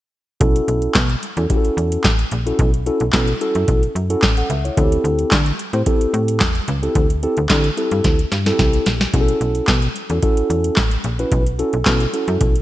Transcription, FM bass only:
0.41 B1
0.68 B1
0.95 B2
1.37 E2
1.77 E2
2.05 A1
2.32 A#1
2.59 B1
3.01 B1
3.14 B2
3.55 F#2
3.68 B1
3.95 F#2
4.23 A1
4.50 C#2
4.77 D2
5.04 D2
5.32 D3
5.73 A2
6.14 A2
6.41 E2
6.68 C#2
6.96 D2
7.38 D2
7.50 D3
7.92 G2
8.05 D2
8.32 G2
8.59 C2
8.87 A#1
9.14 B1
9.41 B1
9.68 B2
10.10 E2
10.50 E2
10.77 A1
11.04 A#1
11.32 B1
11.74 B1
11.86 B2
12.28 F#2
12.41 B1

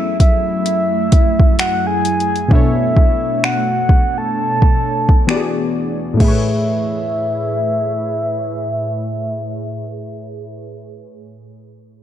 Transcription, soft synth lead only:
Already playing: E5
0.21 E5
1.60 F#5
1.87 G#5
2.53 E5
3.45 F#5
4.18 A5
6.21 E5

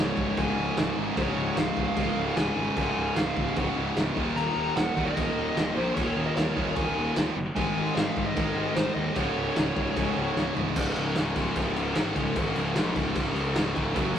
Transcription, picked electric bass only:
0.17 C#1
0.37 C#1
0.58 C#1
0.77 C#1
0.97 G#1
1.17 C#1
1.36 C#1
1.57 C#1
1.77 C#1
1.97 C#1
2.17 C#1
2.37 C#1
2.57 G#1
2.77 C#1
2.97 C#1
3.17 C#1
3.37 C#1
3.57 C#1
3.77 C#1
3.96 C#1
4.17 D#1
4.36 D#1
4.56 D#1
4.77 D#1
4.97 D#1
5.17 D#1
5.37 D#1
5.58 D#1
5.77 A#1
5.97 D#1
6.17 D#1
6.37 D#1
6.57 D#1
6.77 D#1
6.96 D#1
7.16 D#1
7.37 F#1
7.57 G#1
7.77 G#1
7.96 G#1
8.17 G#1
8.37 G#1
8.56 G#1
8.76 G#1
8.96 D#2
9.16 C#1
9.36 C#1
9.57 C#1
9.77 C#1
9.97 C#1
10.16 C#1
10.37 C#1
10.57 G#1
10.76 C#1
10.97 C#1
11.16 C#1
11.36 C#1
11.56 C#1
11.76 C#1
11.96 G#1
12.16 C#1
12.36 G#1
12.56 C#1
12.76 A#1
12.96 C#1
13.16 C#1
13.36 C#2
13.56 C#1
13.76 C#1
13.96 F#1

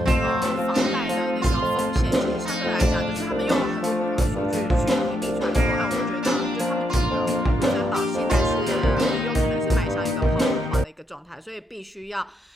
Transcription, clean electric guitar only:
0.05 F3 A3 C4 F4
0.40 F3 A3 C4 F4
0.57 A3 C4 F4
0.76 F3 A3 C4 F4
1.09 F3 A3 C4 F4
1.26 A3 C4 F4
1.62 A3 C4 F4
1.77 F3 A3 C4 F4
1.95 A3 C4 F4
2.14 F3 A3 C4 F4
2.30 A3 C4 F4
2.64 A3 C4 F4
2.81 F3 A3 D4 F4
3.16 F3 A3 D4 F4
3.32 A3 D4 F4
3.49 F3 A3 D4 F4
3.85 F3 A3 D4 F4
4.01 A3 D4 F4
4.37 A3 D4 F4
4.53 F3 A3 D4 F4
4.71 A3 D4 F4
4.89 F3 A3 D4 F4
5.05 A3 D4 F4
5.40 A3 D4 F4
5.57 F3 A#3 D4 F4
5.91 F3 A#3 D4 F4
6.08 A#3 D4 F4
6.25 F3 A#3 D4 F4
6.59 F3 A#3 D4 F4
6.76 A#3 D4 F4
7.09 A#3 D4 F4
7.26 F3 A#3 D4 F4
7.42 A#3 D4 F4
7.61 F3 A#3 D4 F4
7.80 A#3 D4 F4
8.14 A#3 D4 F4
8.31 D#3 A#3 D#4 G4
8.66 D#3 A#3 D#4 G4
8.83 A#3 D#4 G4
9.01 D#3 A#3 D#4 G4
9.35 D#3 A#3 D#4 G4
9.54 A#3 D#4 G4
9.87 A#3 D#4 G4
10.04 D#3 A#3 D#4 G4
10.21 A#3 D#4 G4
10.37 D#3 A#3 D#4 G4
10.56 A#3 D#4 G4

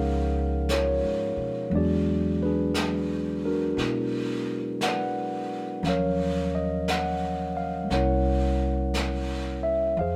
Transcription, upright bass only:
Already playing: C#2
1.03 G#2
1.36 B2
1.71 E2
3.77 B2
5.83 D#2
7.90 C2
9.97 F2

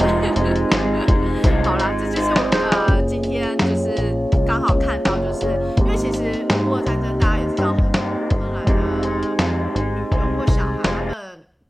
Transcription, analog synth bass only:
0.00 F1
0.36 F1
0.73 G#1
1.09 F1
1.44 C2
1.81 G#1
2.52 D#1
2.89 F#1
3.61 F#2
3.98 A#1
4.32 C#2
4.69 C#2
5.06 F#1
5.42 F#1
5.77 G#1
6.50 G#2
6.86 C2
7.22 D#2
7.58 G2
8.31 G1
8.67 F1
9.39 F2
9.75 G#1
10.12 C2
10.48 C2
10.85 F1

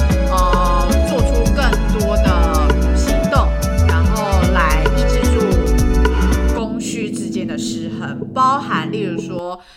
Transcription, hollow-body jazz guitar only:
0.10 A3 C#4 E4 G#4
0.89 A3 C#4 E4
0.93 G#4
2.25 B3 D4 F#4 A4
3.07 C#4 D4 F#4 A4
4.42 B3 D4 F#4 A4
5.22 B3 D4 F#4
5.27 A4
6.31 B3 D4 F#4 D5
6.57 A2 G#3 B3 C#4
6.61 E4
8.72 F#2 A3 E4
8.77 G#4

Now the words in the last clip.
呃做出更多的行动。然后来抑制住供需之间的失衡，包含例如说